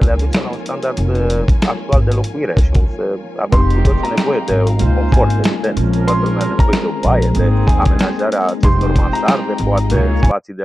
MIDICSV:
0, 0, Header, 1, 7, 480
1, 0, Start_track
1, 0, Key_signature, -4, "minor"
1, 0, Tempo, 638298
1, 732, Time_signature, 4, 2, 24, 8
1, 7755, End_track
2, 0, Start_track
2, 0, Title_t, "Upright piano"
2, 0, Program_c, 0, 0
2, 2650, Note_on_c, 0, 84, 93
2, 3011, Note_off_c, 0, 84, 0
2, 3033, Note_on_c, 0, 82, 79
2, 3821, Note_off_c, 0, 82, 0
2, 3855, Note_on_c, 0, 80, 79
2, 4213, Note_off_c, 0, 80, 0
2, 4569, Note_on_c, 0, 84, 97
2, 4930, Note_off_c, 0, 84, 0
2, 4960, Note_on_c, 0, 82, 86
2, 5745, Note_off_c, 0, 82, 0
2, 5768, Note_on_c, 0, 80, 83
2, 6130, Note_off_c, 0, 80, 0
2, 6499, Note_on_c, 0, 84, 92
2, 6855, Note_off_c, 0, 84, 0
2, 6867, Note_on_c, 0, 82, 90
2, 7658, Note_off_c, 0, 82, 0
2, 7691, Note_on_c, 0, 80, 79
2, 7755, Note_off_c, 0, 80, 0
2, 7755, End_track
3, 0, Start_track
3, 0, Title_t, "String section"
3, 0, Program_c, 1, 48
3, 0, Note_on_c, 1, 65, 74
3, 0, Note_on_c, 1, 70, 72
3, 0, Note_on_c, 1, 73, 75
3, 0, Note_on_c, 1, 80, 90
3, 2619, Note_off_c, 1, 70, 0
3, 2619, Note_off_c, 1, 73, 0
3, 2619, Note_off_c, 1, 80, 0
3, 2623, Note_off_c, 1, 65, 0
3, 2639, Note_on_c, 1, 56, 78
3, 2639, Note_on_c, 1, 63, 79
3, 2639, Note_on_c, 1, 77, 77
3, 2639, Note_on_c, 1, 79, 95
3, 3596, Note_off_c, 1, 56, 0
3, 3596, Note_off_c, 1, 63, 0
3, 3596, Note_off_c, 1, 79, 0
3, 3624, Note_on_c, 1, 75, 74
3, 3625, Note_on_c, 1, 49, 88
3, 3626, Note_on_c, 1, 70, 77
3, 4309, Note_off_c, 1, 77, 0
3, 4331, Note_off_c, 1, 75, 0
3, 4333, Note_on_c, 1, 68, 90
3, 4334, Note_on_c, 1, 72, 77
3, 5520, Note_off_c, 1, 49, 0
3, 5531, Note_on_c, 1, 63, 76
3, 6470, Note_off_c, 1, 70, 0
3, 6471, Note_off_c, 1, 68, 0
3, 6471, Note_off_c, 1, 72, 0
3, 6482, Note_off_c, 1, 63, 0
3, 6489, Note_on_c, 1, 56, 72
3, 6490, Note_on_c, 1, 65, 76
3, 6490, Note_on_c, 1, 75, 76
3, 6490, Note_on_c, 1, 79, 90
3, 7441, Note_off_c, 1, 56, 0
3, 7441, Note_off_c, 1, 65, 0
3, 7441, Note_off_c, 1, 79, 0
3, 7452, Note_on_c, 1, 49, 90
3, 7452, Note_on_c, 1, 70, 74
3, 7452, Note_on_c, 1, 77, 90
3, 7755, Note_off_c, 1, 49, 0
3, 7755, Note_off_c, 1, 70, 0
3, 7755, Note_off_c, 1, 75, 0
3, 7755, Note_off_c, 1, 77, 0
3, 7755, End_track
4, 0, Start_track
4, 0, Title_t, "Horn section"
4, 0, Program_c, 2, 61
4, 2657, Note_on_c, 2, 51, 85
4, 2657, Note_on_c, 2, 60, 77
4, 2657, Note_on_c, 2, 67, 87
4, 3360, Note_off_c, 2, 51, 0
4, 3360, Note_off_c, 2, 60, 0
4, 3360, Note_off_c, 2, 67, 0
4, 3611, Note_on_c, 2, 65, 81
4, 3611, Note_on_c, 2, 72, 88
4, 3612, Note_on_c, 2, 56, 84
4, 4082, Note_off_c, 2, 56, 0
4, 4082, Note_off_c, 2, 65, 0
4, 4082, Note_off_c, 2, 72, 0
4, 4328, Note_on_c, 2, 53, 84
4, 4328, Note_on_c, 2, 61, 84
4, 4328, Note_on_c, 2, 70, 90
4, 5271, Note_off_c, 2, 53, 0
4, 5271, Note_off_c, 2, 61, 0
4, 5271, Note_off_c, 2, 70, 0
4, 5527, Note_on_c, 2, 51, 83
4, 5527, Note_on_c, 2, 60, 87
4, 5528, Note_on_c, 2, 68, 95
4, 6235, Note_off_c, 2, 51, 0
4, 6235, Note_off_c, 2, 60, 0
4, 6235, Note_off_c, 2, 68, 0
4, 6498, Note_on_c, 2, 56, 81
4, 6498, Note_on_c, 2, 67, 81
4, 6498, Note_on_c, 2, 72, 91
4, 7201, Note_off_c, 2, 56, 0
4, 7201, Note_off_c, 2, 67, 0
4, 7201, Note_off_c, 2, 72, 0
4, 7459, Note_on_c, 2, 68, 79
4, 7460, Note_on_c, 2, 58, 84
4, 7460, Note_on_c, 2, 73, 94
4, 7755, Note_off_c, 2, 58, 0
4, 7755, Note_off_c, 2, 68, 0
4, 7755, Note_off_c, 2, 73, 0
4, 7755, End_track
5, 0, Start_track
5, 0, Title_t, "Tine electric piano"
5, 0, Program_c, 3, 4
5, 0, Control_c, 3, 64, 127
5, 0, Note_on_c, 3, 53, 72
5, 0, Note_on_c, 3, 56, 72
5, 0, Note_on_c, 3, 58, 73
5, 0, Note_on_c, 3, 63, 85
5, 689, Note_off_c, 3, 53, 0
5, 698, Note_off_c, 3, 56, 0
5, 708, Note_off_c, 3, 58, 0
5, 717, Note_off_c, 3, 63, 0
5, 2624, Note_on_c, 3, 55, 56
5, 2643, Note_on_c, 3, 60, 71
5, 2661, Control_c, 3, 64, 0
5, 2662, Note_on_c, 3, 63, 67
5, 2673, Note_on_c, 3, 56, 68
5, 2681, Note_on_c, 3, 67, 72
5, 2696, Note_off_c, 3, 55, 0
5, 2779, Control_c, 3, 64, 127
5, 3588, Note_off_c, 3, 60, 0
5, 3589, Note_off_c, 3, 56, 0
5, 3598, Note_off_c, 3, 63, 0
5, 3598, Note_on_c, 3, 56, 87
5, 3607, Note_off_c, 3, 67, 0
5, 3607, Note_on_c, 3, 58, 82
5, 3617, Note_on_c, 3, 63, 74
5, 3621, Control_c, 3, 64, 0
5, 3626, Note_on_c, 3, 65, 95
5, 3768, Control_c, 3, 64, 127
5, 4298, Note_off_c, 3, 56, 0
5, 4307, Note_on_c, 3, 56, 81
5, 4326, Note_on_c, 3, 60, 73
5, 4330, Note_off_c, 3, 58, 0
5, 4334, Note_off_c, 3, 63, 0
5, 4339, Note_off_c, 3, 65, 0
5, 4340, Control_c, 3, 64, 0
5, 4345, Note_on_c, 3, 61, 75
5, 4364, Note_on_c, 3, 65, 89
5, 4479, Control_c, 3, 64, 127
5, 5492, Note_off_c, 3, 56, 0
5, 5501, Note_on_c, 3, 56, 78
5, 5505, Note_off_c, 3, 60, 0
5, 5515, Note_off_c, 3, 61, 0
5, 5521, Note_on_c, 3, 58, 75
5, 5524, Note_off_c, 3, 65, 0
5, 5539, Note_on_c, 3, 60, 76
5, 5540, Control_c, 3, 64, 0
5, 5559, Note_on_c, 3, 62, 63
5, 5604, Note_off_c, 3, 62, 0
5, 5608, Note_on_c, 3, 63, 84
5, 5674, Control_c, 3, 64, 127
5, 6457, Note_off_c, 3, 56, 0
5, 6463, Note_on_c, 3, 55, 56
5, 6467, Note_off_c, 3, 58, 0
5, 6473, Note_off_c, 3, 60, 0
5, 6482, Note_on_c, 3, 60, 67
5, 6491, Note_off_c, 3, 63, 0
5, 6500, Note_on_c, 3, 63, 69
5, 6503, Control_c, 3, 64, 0
5, 6512, Note_on_c, 3, 56, 69
5, 6519, Note_on_c, 3, 67, 71
5, 6536, Note_off_c, 3, 55, 0
5, 6622, Control_c, 3, 64, 127
5, 7428, Note_off_c, 3, 60, 0
5, 7429, Note_off_c, 3, 56, 0
5, 7437, Note_off_c, 3, 63, 0
5, 7438, Note_on_c, 3, 56, 87
5, 7447, Note_off_c, 3, 67, 0
5, 7447, Note_on_c, 3, 58, 82
5, 7456, Note_on_c, 3, 63, 72
5, 7462, Control_c, 3, 64, 0
5, 7467, Note_on_c, 3, 65, 90
5, 7615, Control_c, 3, 64, 127
5, 7755, Note_off_c, 3, 56, 0
5, 7755, Note_off_c, 3, 58, 0
5, 7755, Note_off_c, 3, 63, 0
5, 7755, Note_off_c, 3, 65, 0
5, 7755, End_track
6, 0, Start_track
6, 0, Title_t, "Upright bass"
6, 0, Program_c, 4, 32
6, 14, Note_on_c, 4, 37, 84
6, 208, Note_off_c, 4, 37, 0
6, 735, Note_on_c, 4, 29, 108
6, 1043, Note_off_c, 4, 29, 0
6, 1452, Note_on_c, 4, 32, 89
6, 1646, Note_off_c, 4, 32, 0
6, 1933, Note_on_c, 4, 37, 80
6, 2127, Note_off_c, 4, 37, 0
6, 2654, Note_on_c, 4, 29, 112
6, 2963, Note_off_c, 4, 29, 0
6, 3376, Note_on_c, 4, 32, 93
6, 3616, Note_on_c, 4, 37, 99
6, 3627, Note_off_c, 4, 32, 0
6, 3809, Note_off_c, 4, 37, 0
6, 3855, Note_on_c, 4, 32, 94
6, 4048, Note_off_c, 4, 32, 0
6, 4336, Note_on_c, 4, 34, 104
6, 4839, Note_off_c, 4, 34, 0
6, 5297, Note_on_c, 4, 34, 99
6, 5489, Note_off_c, 4, 34, 0
6, 5537, Note_on_c, 4, 32, 98
6, 5729, Note_off_c, 4, 32, 0
6, 5775, Note_on_c, 4, 39, 94
6, 5968, Note_off_c, 4, 39, 0
6, 6495, Note_on_c, 4, 29, 115
6, 6803, Note_off_c, 4, 29, 0
6, 7216, Note_on_c, 4, 32, 97
6, 7456, Note_on_c, 4, 37, 97
6, 7467, Note_off_c, 4, 32, 0
6, 7649, Note_off_c, 4, 37, 0
6, 7694, Note_on_c, 4, 32, 97
6, 7755, Note_off_c, 4, 32, 0
6, 7755, End_track
7, 0, Start_track
7, 0, Title_t, "Drums"
7, 12, Note_on_c, 9, 36, 94
7, 24, Note_on_c, 9, 42, 74
7, 87, Note_off_c, 9, 36, 0
7, 99, Note_off_c, 9, 42, 0
7, 146, Note_on_c, 9, 42, 57
7, 221, Note_off_c, 9, 42, 0
7, 248, Note_on_c, 9, 42, 86
7, 260, Note_on_c, 9, 38, 115
7, 323, Note_off_c, 9, 42, 0
7, 335, Note_off_c, 9, 38, 0
7, 399, Note_on_c, 9, 42, 36
7, 474, Note_off_c, 9, 42, 0
7, 496, Note_on_c, 9, 42, 69
7, 571, Note_off_c, 9, 42, 0
7, 621, Note_on_c, 9, 42, 50
7, 696, Note_off_c, 9, 42, 0
7, 730, Note_on_c, 9, 42, 89
7, 805, Note_off_c, 9, 42, 0
7, 866, Note_on_c, 9, 42, 36
7, 941, Note_off_c, 9, 42, 0
7, 977, Note_on_c, 9, 42, 80
7, 1052, Note_off_c, 9, 42, 0
7, 1115, Note_on_c, 9, 36, 99
7, 1123, Note_on_c, 9, 42, 54
7, 1190, Note_off_c, 9, 36, 0
7, 1198, Note_off_c, 9, 42, 0
7, 1219, Note_on_c, 9, 42, 87
7, 1221, Note_on_c, 9, 38, 117
7, 1294, Note_off_c, 9, 42, 0
7, 1296, Note_off_c, 9, 38, 0
7, 1447, Note_on_c, 9, 42, 71
7, 1449, Note_on_c, 9, 36, 96
7, 1522, Note_off_c, 9, 42, 0
7, 1525, Note_off_c, 9, 36, 0
7, 1591, Note_on_c, 9, 42, 62
7, 1666, Note_off_c, 9, 42, 0
7, 1684, Note_on_c, 9, 42, 81
7, 1759, Note_off_c, 9, 42, 0
7, 1932, Note_on_c, 9, 36, 91
7, 1943, Note_on_c, 9, 42, 73
7, 2007, Note_off_c, 9, 36, 0
7, 2019, Note_off_c, 9, 42, 0
7, 2065, Note_on_c, 9, 42, 60
7, 2070, Note_on_c, 9, 36, 99
7, 2140, Note_off_c, 9, 42, 0
7, 2145, Note_off_c, 9, 36, 0
7, 2650, Note_on_c, 9, 42, 89
7, 2652, Note_on_c, 9, 36, 114
7, 2725, Note_off_c, 9, 42, 0
7, 2727, Note_off_c, 9, 36, 0
7, 2786, Note_on_c, 9, 42, 38
7, 2861, Note_off_c, 9, 42, 0
7, 2895, Note_on_c, 9, 36, 99
7, 2897, Note_on_c, 9, 42, 82
7, 2971, Note_off_c, 9, 36, 0
7, 2972, Note_off_c, 9, 42, 0
7, 3044, Note_on_c, 9, 42, 55
7, 3119, Note_off_c, 9, 42, 0
7, 3139, Note_on_c, 9, 42, 89
7, 3141, Note_on_c, 9, 38, 118
7, 3214, Note_off_c, 9, 42, 0
7, 3216, Note_off_c, 9, 38, 0
7, 3367, Note_on_c, 9, 42, 74
7, 3442, Note_off_c, 9, 42, 0
7, 3511, Note_on_c, 9, 42, 66
7, 3587, Note_off_c, 9, 42, 0
7, 3605, Note_on_c, 9, 42, 84
7, 3680, Note_off_c, 9, 42, 0
7, 3852, Note_on_c, 9, 36, 100
7, 3865, Note_on_c, 9, 42, 77
7, 3928, Note_off_c, 9, 36, 0
7, 3940, Note_off_c, 9, 42, 0
7, 3987, Note_on_c, 9, 42, 61
7, 4062, Note_off_c, 9, 42, 0
7, 4090, Note_on_c, 9, 42, 92
7, 4101, Note_on_c, 9, 38, 119
7, 4165, Note_off_c, 9, 42, 0
7, 4176, Note_off_c, 9, 38, 0
7, 4241, Note_on_c, 9, 42, 38
7, 4316, Note_off_c, 9, 42, 0
7, 4337, Note_on_c, 9, 42, 73
7, 4412, Note_off_c, 9, 42, 0
7, 4463, Note_on_c, 9, 42, 52
7, 4538, Note_off_c, 9, 42, 0
7, 4572, Note_on_c, 9, 42, 90
7, 4647, Note_off_c, 9, 42, 0
7, 4708, Note_on_c, 9, 42, 39
7, 4783, Note_off_c, 9, 42, 0
7, 4819, Note_on_c, 9, 42, 81
7, 4894, Note_off_c, 9, 42, 0
7, 4956, Note_on_c, 9, 36, 102
7, 4964, Note_on_c, 9, 42, 56
7, 5031, Note_off_c, 9, 36, 0
7, 5039, Note_off_c, 9, 42, 0
7, 5060, Note_on_c, 9, 42, 90
7, 5062, Note_on_c, 9, 38, 119
7, 5135, Note_off_c, 9, 42, 0
7, 5137, Note_off_c, 9, 38, 0
7, 5288, Note_on_c, 9, 42, 74
7, 5363, Note_off_c, 9, 42, 0
7, 5432, Note_on_c, 9, 42, 63
7, 5507, Note_off_c, 9, 42, 0
7, 5525, Note_on_c, 9, 42, 85
7, 5601, Note_off_c, 9, 42, 0
7, 5773, Note_on_c, 9, 36, 95
7, 5785, Note_on_c, 9, 42, 77
7, 5848, Note_off_c, 9, 36, 0
7, 5860, Note_off_c, 9, 42, 0
7, 5907, Note_on_c, 9, 42, 62
7, 5911, Note_on_c, 9, 36, 100
7, 5982, Note_off_c, 9, 42, 0
7, 5986, Note_off_c, 9, 36, 0
7, 6009, Note_on_c, 9, 42, 90
7, 6021, Note_on_c, 9, 38, 115
7, 6085, Note_off_c, 9, 42, 0
7, 6096, Note_off_c, 9, 38, 0
7, 6160, Note_on_c, 9, 42, 37
7, 6235, Note_off_c, 9, 42, 0
7, 6257, Note_on_c, 9, 42, 73
7, 6332, Note_off_c, 9, 42, 0
7, 6382, Note_on_c, 9, 42, 53
7, 6457, Note_off_c, 9, 42, 0
7, 6490, Note_on_c, 9, 42, 91
7, 6492, Note_on_c, 9, 36, 113
7, 6565, Note_off_c, 9, 42, 0
7, 6567, Note_off_c, 9, 36, 0
7, 6626, Note_on_c, 9, 42, 38
7, 6701, Note_off_c, 9, 42, 0
7, 6736, Note_on_c, 9, 36, 100
7, 6737, Note_on_c, 9, 42, 82
7, 6811, Note_off_c, 9, 36, 0
7, 6812, Note_off_c, 9, 42, 0
7, 6884, Note_on_c, 9, 42, 57
7, 6959, Note_off_c, 9, 42, 0
7, 6979, Note_on_c, 9, 42, 90
7, 6981, Note_on_c, 9, 38, 120
7, 7055, Note_off_c, 9, 42, 0
7, 7056, Note_off_c, 9, 38, 0
7, 7207, Note_on_c, 9, 42, 70
7, 7283, Note_off_c, 9, 42, 0
7, 7351, Note_on_c, 9, 42, 66
7, 7426, Note_off_c, 9, 42, 0
7, 7444, Note_on_c, 9, 42, 85
7, 7519, Note_off_c, 9, 42, 0
7, 7692, Note_on_c, 9, 36, 95
7, 7704, Note_on_c, 9, 42, 72
7, 7755, Note_off_c, 9, 36, 0
7, 7755, Note_off_c, 9, 42, 0
7, 7755, End_track
0, 0, End_of_file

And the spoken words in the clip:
le aducem la un standard uh, actual de locuire și să avem cu toții nevoie de un confort, evident. Toată lumea are nevoie de o baie, de amenajarea acestor mansarde, poate în spații de